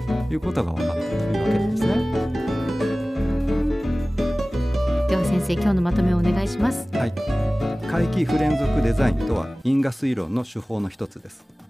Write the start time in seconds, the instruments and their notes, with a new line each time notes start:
Already playing: upright bass B1, steel-string acoustic guitar B4
0.07 steel-string acoustic guitar B2 F#3 A3 D4 F#4
0.42 upright bass E2, steel-string acoustic guitar E3 B3 D4 G#4
0.76 steel-string acoustic guitar E3 B3 D4 G#4 D5
0.96 steel-string acoustic guitar B3 D4 G#4
1.01 steel-string acoustic guitar B4
1.10 upright bass A1, steel-string acoustic guitar E3 G3 C#4 E4 A4
1.34 steel-string acoustic guitar G4
1.44 steel-string acoustic guitar E3 G3 C#4 E4 A4
1.79 upright bass E1, steel-string acoustic guitar E3 G3 C#4 E4 A4
2.12 steel-string acoustic guitar E3 G3 C#4 E4 F#4 A4
2.34 steel-string acoustic guitar C#4 E4 G4 A4
2.47 upright bass A1, steel-string acoustic guitar E3 G3 C#4 E4 A4
2.68 steel-string acoustic guitar B4
2.79 steel-string acoustic guitar E3 G3 C#4 E4 A4 C#5
3.15 upright bass E1, steel-string acoustic guitar E3 G3 C#4 E4 A4
3.47 steel-string acoustic guitar E3 G3 C#4 E4 A4
3.70 steel-string acoustic guitar C#4 E4 A4
3.83 upright bass E1, steel-string acoustic guitar E3 B3 D4 G#4
4.18 steel-string acoustic guitar E3 B3 D4 G#4 D5
4.39 steel-string acoustic guitar C#5
4.51 upright bass B1, steel-string acoustic guitar E3 B3 D4 G#4 B4
4.74 steel-string acoustic guitar D5
4.87 steel-string acoustic guitar E3 B3 D4 G#4
5.08 steel-string acoustic guitar B3 D4 G#4 C#5
5.21 upright bass C#2, steel-string acoustic guitar C#3 G#3 B3 F4 G#4 B4
5.56 steel-string acoustic guitar C#3 G#3 B3 F4 G#4
5.90 upright bass G#1, steel-string acoustic guitar C#3 G#3 B3 F4 G#4
6.24 steel-string acoustic guitar C#3 G#3 B3 F4 G#4
6.45 steel-string acoustic guitar B3 F4 G#4
6.59 upright bass F#2, steel-string acoustic guitar C#3 E3 A3 C#4 F#4
6.93 steel-string acoustic guitar C#3 E3 A3 C#4 F#4 E5
7.17 steel-string acoustic guitar D5
7.27 upright bass G#1, steel-string acoustic guitar C#3 E3 A3 C#4 F#4 C#5
7.60 upright bass A1, steel-string acoustic guitar C#3 E3 A3 C#4 F#4
7.82 steel-string acoustic guitar A3 C#4 F#4 A4
7.94 upright bass B1, steel-string acoustic guitar B2 F#3 A3 D#4 F#4
8.28 steel-string acoustic guitar B2 F#3 A3 D#4 F#4 F#5
8.50 steel-string acoustic guitar E5
8.63 upright bass F#1, steel-string acoustic guitar B2 F#3 A3 D#4 F#4 D#5
8.97 steel-string acoustic guitar B2 F#3 A3 D#4 F#4
9.17 steel-string acoustic guitar A3 D#4 F#4 B4
9.30 upright bass E2, steel-string acoustic guitar E3 B3 D4 G#4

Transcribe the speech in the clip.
いうことが分かったというわけなんですね。では先生今日のまとめをお願いします。はい回帰不連続デザインとは因果推論の手法の一つです